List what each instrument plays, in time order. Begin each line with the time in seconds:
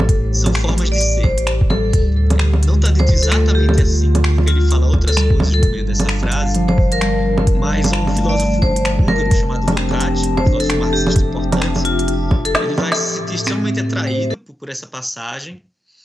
Already playing: sub bass A1, ambient pad A2 G4, tine electric piano A3, vibraphone A4
0.00 low bongo
0.09 kick, closed hi-hat
0.46 closed hi-hat, low bongo
0.55 finger snap
0.69 low bongo
0.78 closed hi-hat
0.92 vibraphone D5
1.01 closed hi-hat
1.23 vibraphone C5, kick, low bongo
1.38 closed hi-hat
1.47 finger snap, closed hi-hat
1.61 kick
1.70 tine electric piano G3, vibraphone A4, low bongo
1.93 sub bass D2, ambient pad D3, kick, closed hi-hat
2.30 closed hi-hat, low bongo
2.39 finger snap
2.53 low bongo
2.63 ambient pad F4, closed hi-hat
2.85 closed hi-hat
2.99 vibraphone C5, low bongo
3.09 kick
3.22 vibraphone A4, closed hi-hat
3.32 tine electric piano A3, finger snap, closed hi-hat
3.55 vibraphone G4
3.69 low bongo
3.78 kick, closed hi-hat
4.15 closed hi-hat, low bongo
4.24 finger snap
4.38 low bongo
4.47 vibraphone F4, closed hi-hat
4.71 closed hi-hat
4.94 kick, low bongo
5.08 vibraphone A4, closed hi-hat
5.17 tine electric piano G3, finger snap, closed hi-hat
5.30 kick
5.40 low bongo
5.54 vibraphone A4
5.63 sub bass G1, ambient pad G3, kick, closed hi-hat
5.68 ambient pad D4
5.78 ambient pad F5 A5
6.00 closed hi-hat, low bongo
6.09 finger snap
6.23 low bongo
6.32 closed hi-hat
6.54 tine electric piano F3, closed hi-hat
6.68 vibraphone C5, low bongo
6.78 kick
6.92 vibraphone A#4, closed hi-hat
7.01 tine electric piano G3, finger snap, closed hi-hat
7.38 low bongo
7.47 kick, closed hi-hat
7.84 closed hi-hat, low bongo
7.93 finger snap
8.07 low bongo
8.16 tine electric piano A3, closed hi-hat
8.29 vibraphone D5
8.40 closed hi-hat
8.62 vibraphone C5, kick, low bongo
8.76 closed hi-hat
8.85 finger snap, closed hi-hat
8.99 kick
9.08 vibraphone A#4, low bongo
9.31 sub bass F1, ambient pad F3, kick, closed hi-hat
9.41 ambient pad C4
9.50 ambient pad G4
9.68 closed hi-hat, low bongo
9.77 finger snap
9.91 low bongo
10.00 closed hi-hat
10.23 ambient pad E5, closed hi-hat
10.37 vibraphone C5, low bongo
10.46 tine electric piano D4, kick
10.60 vibraphone A4, closed hi-hat
10.70 finger snap, closed hi-hat
10.93 vibraphone G4
11.07 low bongo
11.16 kick, closed hi-hat
11.52 closed hi-hat, low bongo
11.62 finger snap
11.76 low bongo
11.85 vibraphone F4, closed hi-hat
11.99 closed hi-hat
12.08 closed hi-hat
12.31 kick, low bongo
12.45 vibraphone A4, closed hi-hat
12.55 finger snap, snare, closed hi-hat
12.78 low bongo
12.92 vibraphone A4, snare, closed hi-hat
13.01 ambient pad A2
13.25 ambient pad A3
13.47 tine electric piano C4, finger snap
13.68 ambient pad C5
14.07 vibraphone C5
14.31 vibraphone A4